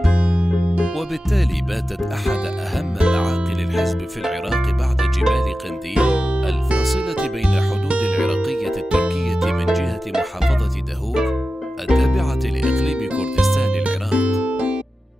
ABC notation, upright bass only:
X:1
M:4/4
L:1/8
Q:"Swing" 1/4=81
K:Fm
V:1 name="Upright bass" clef=bass
F,,3 C,, C,, A,, G,, F,, | [K:F] F,,4 C,,4 | C,,4 G,,4 | F,,4 C,,4 |
C,,4 G,,4 |]